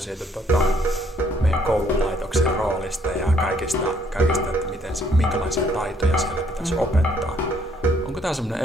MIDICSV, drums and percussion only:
0, 0, Header, 1, 4, 480
1, 0, Start_track
1, 0, Tempo, 462963
1, 512, Time_signature, 4, 2, 24, 8
1, 4830, Tempo, 452830
1, 9002, End_track
2, 0, Start_track
2, 0, Title_t, "Bombo"
2, 507, Note_on_c, 9, 43, 75
2, 610, Note_off_c, 9, 43, 0
2, 629, Note_on_c, 9, 37, 66
2, 732, Note_off_c, 9, 37, 0
2, 991, Note_on_c, 9, 37, 27
2, 1094, Note_off_c, 9, 37, 0
2, 1231, Note_on_c, 9, 37, 28
2, 1335, Note_off_c, 9, 37, 0
2, 1461, Note_on_c, 9, 37, 26
2, 1461, Note_on_c, 9, 43, 82
2, 1565, Note_off_c, 9, 37, 0
2, 1565, Note_off_c, 9, 43, 0
2, 1588, Note_on_c, 9, 37, 69
2, 1692, Note_off_c, 9, 37, 0
2, 2077, Note_on_c, 9, 37, 27
2, 2181, Note_off_c, 9, 37, 0
2, 2192, Note_on_c, 9, 37, 27
2, 2295, Note_off_c, 9, 37, 0
2, 2428, Note_on_c, 9, 43, 82
2, 2532, Note_off_c, 9, 43, 0
2, 2553, Note_on_c, 9, 37, 69
2, 2657, Note_off_c, 9, 37, 0
2, 2916, Note_on_c, 9, 37, 28
2, 3020, Note_off_c, 9, 37, 0
2, 3152, Note_on_c, 9, 37, 29
2, 3256, Note_off_c, 9, 37, 0
2, 3385, Note_on_c, 9, 37, 27
2, 3385, Note_on_c, 9, 43, 88
2, 3489, Note_off_c, 9, 37, 0
2, 3489, Note_off_c, 9, 43, 0
2, 3507, Note_on_c, 9, 37, 71
2, 3610, Note_off_c, 9, 37, 0
2, 3995, Note_on_c, 9, 37, 29
2, 4099, Note_off_c, 9, 37, 0
2, 4109, Note_on_c, 9, 37, 28
2, 4213, Note_off_c, 9, 37, 0
2, 4342, Note_on_c, 9, 43, 81
2, 4445, Note_off_c, 9, 43, 0
2, 4454, Note_on_c, 9, 37, 71
2, 4558, Note_off_c, 9, 37, 0
2, 4821, Note_on_c, 9, 37, 30
2, 4926, Note_off_c, 9, 37, 0
2, 5075, Note_on_c, 9, 37, 27
2, 5181, Note_off_c, 9, 37, 0
2, 5316, Note_on_c, 9, 37, 28
2, 5316, Note_on_c, 9, 43, 91
2, 5422, Note_off_c, 9, 37, 0
2, 5422, Note_off_c, 9, 43, 0
2, 5444, Note_on_c, 9, 37, 72
2, 5550, Note_off_c, 9, 37, 0
2, 5928, Note_on_c, 9, 37, 28
2, 6034, Note_off_c, 9, 37, 0
2, 6050, Note_on_c, 9, 37, 29
2, 6156, Note_off_c, 9, 37, 0
2, 6283, Note_on_c, 9, 43, 91
2, 6389, Note_off_c, 9, 43, 0
2, 6401, Note_on_c, 9, 37, 75
2, 6507, Note_off_c, 9, 37, 0
2, 6649, Note_on_c, 9, 37, 30
2, 6755, Note_off_c, 9, 37, 0
2, 6765, Note_on_c, 9, 37, 30
2, 6871, Note_off_c, 9, 37, 0
2, 7239, Note_on_c, 9, 37, 28
2, 7239, Note_on_c, 9, 43, 88
2, 7345, Note_off_c, 9, 37, 0
2, 7345, Note_off_c, 9, 43, 0
2, 7361, Note_on_c, 9, 37, 70
2, 7467, Note_off_c, 9, 37, 0
2, 7721, Note_on_c, 9, 37, 27
2, 7827, Note_off_c, 9, 37, 0
2, 7851, Note_on_c, 9, 37, 28
2, 7957, Note_off_c, 9, 37, 0
2, 8089, Note_on_c, 9, 37, 28
2, 8195, Note_off_c, 9, 37, 0
2, 8198, Note_on_c, 9, 43, 75
2, 8304, Note_off_c, 9, 43, 0
2, 9002, End_track
3, 0, Start_track
3, 0, Title_t, "Djembe"
3, 510, Note_on_c, 9, 64, 69
3, 614, Note_off_c, 9, 64, 0
3, 625, Note_on_c, 9, 62, 57
3, 625, Note_on_c, 9, 63, 54
3, 729, Note_off_c, 9, 62, 0
3, 729, Note_off_c, 9, 63, 0
3, 746, Note_on_c, 9, 62, 23
3, 850, Note_off_c, 9, 62, 0
3, 1228, Note_on_c, 9, 62, 19
3, 1228, Note_on_c, 9, 64, 66
3, 1331, Note_off_c, 9, 62, 0
3, 1331, Note_off_c, 9, 64, 0
3, 1357, Note_on_c, 9, 62, 52
3, 1357, Note_on_c, 9, 63, 52
3, 1460, Note_off_c, 9, 62, 0
3, 1460, Note_off_c, 9, 63, 0
3, 1722, Note_on_c, 9, 62, 24
3, 1826, Note_off_c, 9, 62, 0
3, 1850, Note_on_c, 9, 64, 54
3, 1953, Note_off_c, 9, 64, 0
3, 1964, Note_on_c, 9, 62, 72
3, 1964, Note_on_c, 9, 63, 67
3, 2067, Note_off_c, 9, 62, 0
3, 2067, Note_off_c, 9, 63, 0
3, 2445, Note_on_c, 9, 64, 77
3, 2549, Note_off_c, 9, 64, 0
3, 2569, Note_on_c, 9, 62, 59
3, 2569, Note_on_c, 9, 63, 59
3, 2673, Note_off_c, 9, 62, 0
3, 2673, Note_off_c, 9, 63, 0
3, 2693, Note_on_c, 9, 62, 23
3, 2797, Note_off_c, 9, 62, 0
3, 3159, Note_on_c, 9, 62, 22
3, 3159, Note_on_c, 9, 64, 68
3, 3263, Note_off_c, 9, 62, 0
3, 3263, Note_off_c, 9, 64, 0
3, 3271, Note_on_c, 9, 62, 52
3, 3271, Note_on_c, 9, 63, 58
3, 3374, Note_off_c, 9, 62, 0
3, 3374, Note_off_c, 9, 63, 0
3, 3641, Note_on_c, 9, 62, 23
3, 3745, Note_off_c, 9, 62, 0
3, 3754, Note_on_c, 9, 64, 55
3, 3858, Note_off_c, 9, 64, 0
3, 3878, Note_on_c, 9, 62, 72
3, 3878, Note_on_c, 9, 63, 69
3, 3982, Note_off_c, 9, 62, 0
3, 3982, Note_off_c, 9, 63, 0
3, 4361, Note_on_c, 9, 64, 75
3, 4465, Note_off_c, 9, 64, 0
3, 4480, Note_on_c, 9, 62, 54
3, 4480, Note_on_c, 9, 63, 58
3, 4584, Note_off_c, 9, 62, 0
3, 4584, Note_off_c, 9, 63, 0
3, 4597, Note_on_c, 9, 62, 23
3, 4701, Note_off_c, 9, 62, 0
3, 5079, Note_on_c, 9, 62, 22
3, 5079, Note_on_c, 9, 64, 64
3, 5185, Note_off_c, 9, 62, 0
3, 5185, Note_off_c, 9, 64, 0
3, 5204, Note_on_c, 9, 62, 53
3, 5204, Note_on_c, 9, 63, 56
3, 5310, Note_off_c, 9, 62, 0
3, 5310, Note_off_c, 9, 63, 0
3, 5570, Note_on_c, 9, 62, 24
3, 5676, Note_off_c, 9, 62, 0
3, 5676, Note_on_c, 9, 64, 57
3, 5782, Note_off_c, 9, 64, 0
3, 5796, Note_on_c, 9, 62, 70
3, 5796, Note_on_c, 9, 63, 68
3, 5902, Note_off_c, 9, 62, 0
3, 5902, Note_off_c, 9, 63, 0
3, 6277, Note_on_c, 9, 62, 24
3, 6277, Note_on_c, 9, 64, 71
3, 6383, Note_off_c, 9, 62, 0
3, 6383, Note_off_c, 9, 64, 0
3, 6401, Note_on_c, 9, 62, 57
3, 6401, Note_on_c, 9, 63, 60
3, 6507, Note_off_c, 9, 62, 0
3, 6507, Note_off_c, 9, 63, 0
3, 6884, Note_on_c, 9, 62, 22
3, 6990, Note_off_c, 9, 62, 0
3, 6997, Note_on_c, 9, 62, 21
3, 6997, Note_on_c, 9, 64, 66
3, 7103, Note_off_c, 9, 62, 0
3, 7103, Note_off_c, 9, 64, 0
3, 7116, Note_on_c, 9, 62, 56
3, 7116, Note_on_c, 9, 63, 58
3, 7222, Note_off_c, 9, 62, 0
3, 7222, Note_off_c, 9, 63, 0
3, 7600, Note_on_c, 9, 62, 22
3, 7600, Note_on_c, 9, 64, 55
3, 7706, Note_off_c, 9, 62, 0
3, 7706, Note_off_c, 9, 64, 0
3, 7721, Note_on_c, 9, 62, 81
3, 7721, Note_on_c, 9, 63, 74
3, 7827, Note_off_c, 9, 62, 0
3, 7827, Note_off_c, 9, 63, 0
3, 8196, Note_on_c, 9, 64, 76
3, 8302, Note_off_c, 9, 64, 0
3, 9002, End_track
4, 0, Start_track
4, 0, Title_t, "Drums"
4, 513, Note_on_c, 9, 56, 67
4, 616, Note_off_c, 9, 56, 0
4, 880, Note_on_c, 9, 56, 53
4, 984, Note_off_c, 9, 56, 0
4, 1240, Note_on_c, 9, 56, 50
4, 1343, Note_off_c, 9, 56, 0
4, 1723, Note_on_c, 9, 56, 45
4, 1826, Note_off_c, 9, 56, 0
4, 2084, Note_on_c, 9, 56, 45
4, 2187, Note_off_c, 9, 56, 0
4, 2444, Note_on_c, 9, 56, 59
4, 2547, Note_off_c, 9, 56, 0
4, 2803, Note_on_c, 9, 56, 44
4, 2907, Note_off_c, 9, 56, 0
4, 3155, Note_on_c, 9, 56, 51
4, 3259, Note_off_c, 9, 56, 0
4, 3640, Note_on_c, 9, 56, 47
4, 3743, Note_off_c, 9, 56, 0
4, 3999, Note_on_c, 9, 56, 50
4, 4103, Note_off_c, 9, 56, 0
4, 4353, Note_on_c, 9, 56, 68
4, 4457, Note_off_c, 9, 56, 0
4, 4709, Note_on_c, 9, 56, 52
4, 4813, Note_off_c, 9, 56, 0
4, 5553, Note_on_c, 9, 56, 49
4, 5659, Note_off_c, 9, 56, 0
4, 5917, Note_on_c, 9, 56, 46
4, 6023, Note_off_c, 9, 56, 0
4, 6279, Note_on_c, 9, 56, 58
4, 6385, Note_off_c, 9, 56, 0
4, 6644, Note_on_c, 9, 56, 45
4, 6750, Note_off_c, 9, 56, 0
4, 7013, Note_on_c, 9, 56, 46
4, 7119, Note_off_c, 9, 56, 0
4, 7491, Note_on_c, 9, 56, 43
4, 7597, Note_off_c, 9, 56, 0
4, 7851, Note_on_c, 9, 56, 43
4, 7957, Note_off_c, 9, 56, 0
4, 8205, Note_on_c, 9, 56, 72
4, 8311, Note_off_c, 9, 56, 0
4, 9002, End_track
0, 0, End_of_file